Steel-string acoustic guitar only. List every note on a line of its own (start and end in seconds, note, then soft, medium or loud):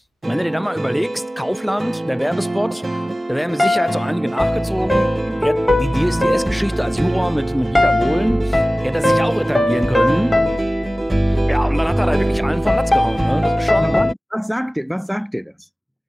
0.22 0.64 A2 medium
0.22 0.64 E3 medium
0.22 0.64 A3 medium
0.22 0.64 C4 medium
0.22 0.63 A4 medium
0.22 0.62 B4 medium
0.63 0.75 A3 soft
0.63 0.76 C4 soft
0.63 0.76 A4 soft
0.63 0.75 B4 soft
0.75 1.02 A2 medium
0.75 1.02 E3 medium
0.75 1.00 A3 medium
0.75 1.01 C4 medium
0.75 1.02 A4 medium
0.75 1.03 B4 medium
1.01 1.16 A3 medium
1.01 1.16 C4 medium
1.01 1.16 A4 medium
1.01 1.15 B4 medium
1.16 1.43 A3 soft
1.16 1.42 C4 soft
1.16 1.41 A4 soft
1.16 1.40 B4 soft
1.41 1.51 A3 soft
1.41 1.52 C4 soft
1.41 1.53 A4 soft
1.41 1.54 B4 soft
1.52 1.67 A3 soft
1.52 1.68 C4 soft
1.52 1.67 A4 medium
1.52 1.66 B4 medium
1.67 1.78 A3 soft
1.67 1.79 C4 soft
1.67 1.79 A4 soft
1.67 1.79 B4 soft
1.78 2.19 A2 medium
1.78 2.20 E3 medium
1.78 2.20 A3 medium
1.78 2.20 C4 medium
1.78 2.19 A4 medium
1.78 2.18 B4 medium
2.19 2.30 A3 soft
2.19 2.31 C4 soft
2.19 2.32 A4 soft
2.19 2.31 B4 soft
2.30 2.71 A2 medium
2.30 2.72 F3 medium
2.30 2.72 A3 medium
2.30 2.72 C4 medium
2.30 2.71 F4 medium
2.30 2.70 C5 medium
2.71 2.82 A3 soft
2.71 2.83 C4 soft
2.71 2.83 F4 soft
2.71 2.83 C5 soft
2.82 3.09 A2 medium
2.82 3.09 F3 medium
2.82 3.07 A3 medium
2.82 3.08 C4 medium
2.82 3.09 F4 medium
2.82 3.10 C5 medium
3.08 3.49 A3 soft
3.08 3.49 C4 medium
3.08 3.49 F4 medium
3.08 3.48 C5 medium
3.49 3.59 A3 soft
3.49 3.60 C4 soft
3.49 3.61 F4 medium
3.49 3.61 C5 soft
3.60 3.75 A3 soft
3.60 3.76 C4 soft
3.60 3.75 F4 soft
3.60 3.74 C5 soft
3.75 3.87 A3 soft
3.75 3.87 C4 soft
3.75 3.87 F4 soft
3.75 3.87 C5 soft
3.87 4.27 A2 medium
3.87 4.27 F3 medium
3.87 4.28 A3 medium
3.87 4.27 C4 medium
3.87 4.26 F4 medium
3.87 4.26 C5 medium
4.27 4.38 A3 soft
4.27 4.39 C4 soft
4.27 4.39 F4 soft
4.27 4.39 C5 soft
4.39 4.65 A2 medium
4.39 4.65 E3 medium
4.39 4.63 A3 medium
4.39 4.64 C4 medium
4.39 4.65 E4 medium
4.39 4.66 B4 medium
4.64 4.79 A3 soft
4.64 4.79 C4 soft
4.64 4.78 E4 medium
4.64 4.76 B4 medium
4.78 4.89 A3 soft
4.78 4.90 C4 soft
4.78 4.90 E4 soft
4.78 4.90 B4 soft
4.90 5.16 A2 medium
4.90 5.16 E3 medium
4.90 5.14 A3 medium
4.90 5.16 C4 medium
4.90 5.16 E4 medium
4.90 5.17 B4 medium
5.16 5.30 A3 medium
5.16 5.31 C4 medium
5.16 5.30 E4 medium
5.16 5.29 B4 medium
5.30 5.58 A3 soft
5.30 5.56 C4 soft
5.30 5.56 E4 soft
5.30 5.55 B4 soft
5.56 5.66 A3 soft
5.56 5.67 C4 soft
5.56 5.68 E4 soft
5.56 5.68 B4 soft
5.67 5.82 A3 soft
5.67 5.83 C4 soft
5.67 5.82 E4 medium
5.67 5.81 B4 soft
5.82 5.93 A3 soft
5.82 5.93 C4 soft
5.82 5.93 E4 soft
5.82 5.94 B4 soft
5.93 6.34 A2 medium
5.93 6.34 E3 medium
5.93 6.34 A3 medium
5.93 6.34 C4 medium
5.93 6.33 E4 medium
5.93 6.32 B4 medium
6.33 6.45 A3 soft
6.33 6.45 C4 soft
6.33 6.46 E4 soft
6.33 6.45 B4 soft
6.45 6.71 A2 medium
6.45 6.72 F3 medium
6.45 6.69 A3 medium
6.45 6.70 C4 medium
6.45 6.71 F4 medium
6.45 6.72 A4 medium
6.71 6.85 A3 soft
6.71 6.86 C4 medium
6.71 6.85 F4 medium
6.71 6.83 A4 soft
6.85 6.96 A3 soft
6.85 6.96 C4 soft
6.85 6.97 F4 soft
6.85 6.97 A4 soft
6.96 7.23 A2 medium
6.96 7.23 F3 medium
6.96 7.21 A3 medium
6.96 7.22 C4 medium
6.96 7.23 F4 medium
6.96 7.24 A4 medium
7.22 7.37 A3 medium
7.22 7.38 C4 medium
7.22 7.37 F4 medium
7.22 7.36 A4 medium
7.37 7.65 A3 soft
7.37 7.64 C4 soft
7.37 7.63 F4 soft
7.37 7.62 A4 soft
7.63 7.74 A3 soft
7.63 7.75 C4 soft
7.63 7.76 F4 soft
7.63 7.75 A4 soft
7.75 7.89 A3 soft
7.75 7.90 C4 soft
7.75 7.89 F4 medium
7.75 7.88 A4 soft
7.89 8.00 A3 soft
7.89 8.00 C4 soft
7.89 8.00 F4 soft
7.89 8.01 A4 soft
8.00 8.41 A2 medium
8.00 8.41 F3 medium
8.00 8.41 A3 medium
8.00 8.41 C4 medium
8.00 8.40 F4 medium
8.00 8.39 A4 medium
8.40 8.52 A3 soft
8.40 8.52 C4 soft
8.40 8.53 F4 soft
8.40 8.53 A4 medium
8.52 8.78 A2 medium
8.52 8.79 E3 medium
8.52 8.76 A3 medium
8.52 8.77 C4 medium
8.52 8.78 E4 medium
8.52 8.79 B4 medium
8.78 8.92 A3 medium
8.78 8.93 C4 medium
8.78 8.92 E4 medium
8.78 8.91 B4 medium
8.92 9.04 A3 soft
8.92 9.04 C4 soft
8.92 9.05 E4 soft
8.92 9.04 B4 soft
9.04 9.30 A2 medium
9.04 9.31 E3 medium
9.04 9.28 A3 medium
9.04 9.29 C4 medium
9.04 9.30 E4 medium
9.04 9.31 B4 medium
9.29 9.44 A3 medium
9.29 9.45 C4 medium
9.29 9.44 E4 medium
9.29 9.43 B4 medium
9.44 9.71 A3 soft
9.44 9.70 C4 soft
9.44 9.70 E4 soft
9.44 9.68 B4 soft
9.70 9.80 A3 soft
9.70 9.81 C4 soft
9.70 9.82 E4 soft
9.70 9.82 B4 medium
9.81 9.96 A3 soft
9.81 9.96 C4 medium
9.81 9.95 E4 soft
9.81 9.94 B4 medium
9.95 10.06 A3 soft
9.95 10.06 C4 soft
9.95 10.07 E4 soft
9.95 10.07 B4 soft
10.07 10.48 A2 medium
10.07 10.48 E3 medium
10.07 10.48 A3 medium
10.07 10.47 C4 medium
10.07 10.46 E4 medium
10.07 10.45 B4 medium
10.46 10.57 A3 soft
10.46 10.58 C4 soft
10.46 10.57 E4 soft
10.46 10.59 B4 medium
10.58 10.82 G3 medium
10.58 10.83 E4 medium
10.58 10.84 G4 medium
10.58 10.85 B4 medium
10.83 10.99 G3 medium
10.83 10.99 E4 medium
10.83 10.98 G4 medium
10.83 10.97 B4 medium
10.98 11.10 E4 soft
10.98 11.10 G4 soft
10.98 11.11 B4 soft
11.10 11.34 G3 medium
11.10 11.35 E4 medium
11.10 11.36 G4 medium
11.10 11.37 B4 medium
11.35 11.51 G3 medium
11.35 11.51 E4 medium
11.35 11.50 G4 medium
11.35 11.49 B4 medium
11.50 11.77 E4 soft
11.50 11.76 G4 soft
11.50 11.74 B4 soft
11.75 11.86 E4 soft
11.75 11.87 G4 soft
11.75 11.88 B4 medium
11.87 12.02 G3 medium
11.87 12.02 E4 medium
11.87 12.01 G4 medium
11.87 11.99 B4 medium
12.01 12.12 E4 soft
12.01 12.12 G4 soft
12.01 12.13 B4 medium
12.12 12.54 G3 medium
12.12 12.54 E4 medium
12.12 12.53 G4 medium
12.12 12.52 B4 medium
12.53 12.65 E4 soft
12.53 12.66 G4 soft
12.53 12.65 B4 soft
12.65 12.92 A2 medium
12.65 12.92 E3 medium
12.65 12.90 A3 medium
12.65 12.91 C4 medium
12.65 12.92 E4 medium
12.65 12.93 B4 medium
12.91 13.06 A3 medium
12.91 13.06 C4 medium
12.91 13.05 E4 soft
12.91 13.04 B4 medium
13.05 13.16 A3 soft
13.05 13.17 C4 soft
13.05 13.17 E4 soft
13.05 13.18 B4 soft
13.17 13.44 A2 medium
13.17 13.44 E3 medium
13.17 13.41 A3 medium
13.17 13.43 C4 medium
13.17 13.43 E4 medium
13.17 13.44 B4 medium
13.43 13.58 A3 medium
13.43 13.57 C4 medium
13.43 13.57 E4 medium
13.43 13.56 B4 medium
13.57 13.84 A3 soft
13.57 13.83 C4 soft
13.57 13.82 E4 soft
13.57 13.81 B4 soft
13.83 13.94 A3 soft
13.83 13.95 C4 soft
13.83 13.96 E4 soft
13.83 13.95 B4 medium
13.95 14.10 A3 medium
13.95 14.10 C4 soft
13.95 14.09 E4 medium
13.95 14.08 B4 soft
14.09 14.14 E4 soft
14.09 14.14 B4 soft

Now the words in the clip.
wenn du dir dann mal überlegst, Kaufland, der Werbespot, da werden mit Sicherheit so einige nachgezogen. Und die, die DSDS-Geschichte als Juror mit, mit Dieter Bohlen hätte er sich auch etablieren können. Ja, und dann hat er da wirklich allen von Latz gehauen. Ne? Das ist schon. Was, was, sagt ihr, was sagt ihr das?